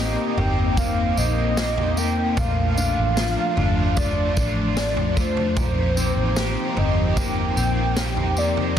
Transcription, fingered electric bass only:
Already playing: A1
0.37 G1
1.17 A#1
2.37 A#1
2.97 A1
3.57 G1
4.37 A1
5.57 A#1
6.16 A1
6.76 G1
7.57 A#1

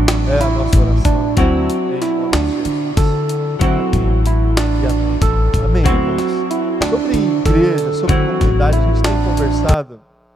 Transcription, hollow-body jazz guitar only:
Already playing: F#3 C4 E4
1.37 F#3 C4 E4
3.59 F#3 C4 E4
5.84 F#3 C4 E4
8.08 F#3 C4 E4

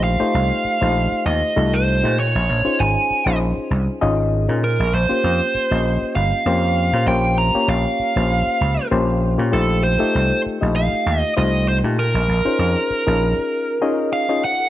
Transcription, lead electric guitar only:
0.04 F5
1.26 D#5
1.74 C5
2.19 C#5
2.80 G#5
4.64 A#4
4.94 C5
6.15 F5
7.08 G5
7.38 A#5
7.70 F5
9.53 A4
9.83 C5
10.76 F5
11.20 D#5
11.37 D#5
11.68 C5
11.99 A#4
14.13 F5
14.44 F#5

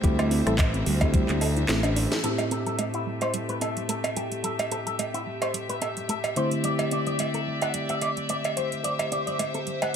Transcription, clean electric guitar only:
2.24 A4
2.51 A4
2.67 A4
2.94 E4
3.22 C5
3.49 B4
3.61 A4
3.89 A4
4.16 G4
4.44 A4
4.71 A4
4.86 A4
5.14 E4
5.42 C5
5.69 B4
5.82 A4
6.09 A4
6.37 C5
6.64 D5
6.92 D5
7.07 D5
7.34 A4
7.62 F#5
7.89 E5
8.02 D5
8.29 D5
8.57 C5
8.84 D5
9.12 D5
9.27 D5
9.54 A4
9.82 F#5

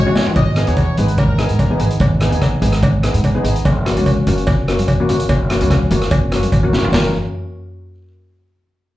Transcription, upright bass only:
0.36 G#1
0.68 D#2
0.98 G#1
1.50 G#2
1.80 G#1
2.00 G#1
2.31 D#2
2.62 G#1
3.14 G#2
3.44 G#1
3.65 F#1
3.97 C#2
4.27 F#1
4.79 F#2
5.09 F#1
5.29 F#1
5.61 C#2
5.91 F#1
6.44 F#2
6.52 G#1
6.74 F#1
6.94 F#1

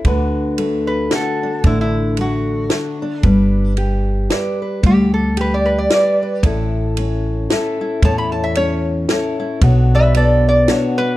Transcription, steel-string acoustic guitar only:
0.05 D3 D4 F#4 B4
0.58 A3
1.12 D4 F#4
1.43 D4
1.65 D3 D4
2.18 A3
2.72 D4
3.02 D4
3.24 G3 B4 D5
3.78 G4
4.31 B4 D5
4.62 B4
4.84 G3
5.37 G4
5.92 B4
6.23 B4
6.45 A2 E4 A4
6.98 C#4
7.51 E4 A4 E5
7.81 E4
8.03 A2 E4 A4 C#5
8.57 C#4
9.10 E4 A4 C#5
9.40 E4
9.62 B2 D4 F#4 C#5
10.15 B3
10.69 D4 F#4 C#5
10.99 D4

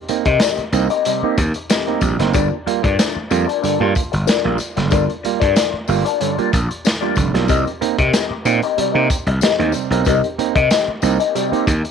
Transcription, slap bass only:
0.09 muted slap bass stroke
0.26 C3
0.58 muted slap bass stroke
0.72 C2
1.22 muted slap bass stroke
1.38 D#2
2.01 A#1
2.19 F#1
2.35 G1
2.67 muted slap bass stroke
2.84 G2
3.16 muted slap bass stroke
3.31 F2
3.64 muted slap bass stroke
3.80 G2
4.13 G1
4.28 muted slap bass stroke
4.45 A#1
4.77 F#1
4.92 G1
5.25 muted slap bass stroke
5.42 G2
5.73 muted slap bass stroke
5.89 G1
6.38 muted slap bass stroke
6.53 A#1
7.17 F1
7.34 B1
7.50 C2
7.82 muted slap bass stroke
7.98 C3
8.31 muted slap bass stroke
8.45 A#2
8.78 muted slap bass stroke
8.95 C3
9.26 C2
9.42 muted slap bass stroke
9.59 D#2
9.90 B1
10.06 C2
10.38 muted slap bass stroke
10.56 C3
10.88 muted slap bass stroke
11.02 C2
11.52 muted slap bass stroke
11.67 D#2

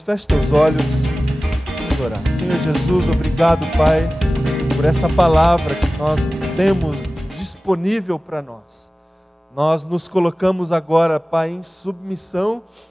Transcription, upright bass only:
0.30 F1
0.43 C2
0.69 C2
1.18 C2
1.42 D#2
1.67 F2
1.79 muted upright bass stroke
1.90 F2
2.16 F1
2.76 C2
2.89 F2
2.99 F1
3.24 F1
3.38 muted upright bass stroke
3.49 F2
3.74 D#2
3.87 muted upright bass stroke
3.98 A#1
4.11 muted upright bass stroke
4.21 F1
4.36 C2
4.61 C2
5.09 C2
5.33 D#2
5.57 F2
5.69 muted upright bass stroke
5.82 F2
6.08 F1
6.67 C2
6.81 F2
6.93 F1
7.16 F1
7.41 F2
7.65 D#2
7.90 A#1

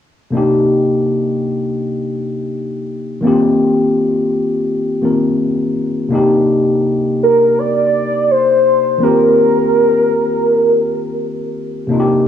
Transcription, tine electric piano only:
0.31 C3 A#3 D4
0.36 D#4 G4
3.20 D#3 A#3 C4
3.25 F4 G4
5.02 D#3 A#3 C4 F4 A#4
6.09 C3 A#3 D4
6.13 D#4 G4
8.98 D#3 A#3 C4
9.03 F4 G4
11.87 C3 A#3 D4
11.92 D#4 F4
12.00 G4

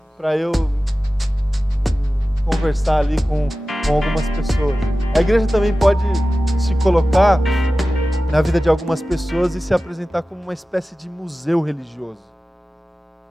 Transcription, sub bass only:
0.54 G1
3.83 D1
4.49 G1
5.15 G1
5.81 C2
9.11 G1
10.10 F2
10.95 C2

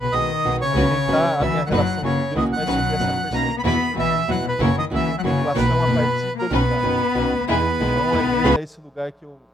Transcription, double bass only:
0.12 B1
0.44 B1
0.75 C#2
1.07 G#1
1.40 C#2
1.72 F#1
2.03 F#1
2.35 C#2
2.51 A1
2.65 B1
2.99 F#1
3.30 B1
3.65 E2
3.97 B1
4.28 E2
4.59 F#1
4.92 C#2
5.24 F#1
5.56 B1
5.87 F#1
6.52 B1
6.84 F#1
7.16 B1
7.32 D2
7.48 E2
7.80 B1
8.12 E2
8.27 B1
8.42 C#2

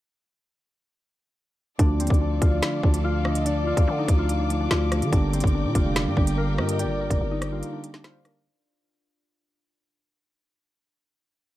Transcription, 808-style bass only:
1.79 D2
2.00 D#2
2.10 D2
2.42 D2
2.83 D2
3.77 D2
3.88 D3
4.08 D2
4.71 D2
5.02 D3
5.13 G1
5.44 G1
5.65 A#2
5.75 F1
6.06 G2
6.17 G1
6.58 G2
6.85 G1
7.10 F1
7.21 G1

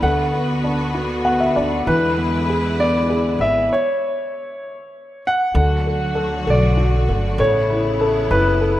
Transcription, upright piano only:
0.02 D3
0.34 B3
0.64 D4
0.94 F#4
1.25 B3 F#5
1.40 E5
1.56 D4 D5
1.87 E3
2.18 B3
2.49 G#4
2.80 B3
3.09 G#4
3.40 B3
5.54 D3
5.86 A3
6.15 A4
6.46 A3
6.77 F#4
7.08 A3
7.39 A3
7.70 E4
8.01 A4
8.31 E4
8.61 A4

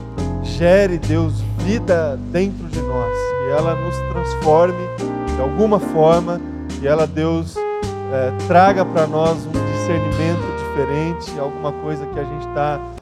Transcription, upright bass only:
Already playing: A#1
0.18 F1
1.02 G#1
1.88 G1
2.73 B1
3.02 G1
3.30 F1
3.58 C2
4.44 A#1
5.27 D2
6.11 D#2
6.97 F2
7.53 muted upright bass stroke
7.82 G2
8.68 A#2
9.54 G#2
10.40 D#2
11.26 E2
12.12 A#1

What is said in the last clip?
gere, Deus, vida dentro de nós, que ela nos transforme de alguma forma, que ela, Deus, é, traga para nós um discernimento diferente, alguma coisa que a gente está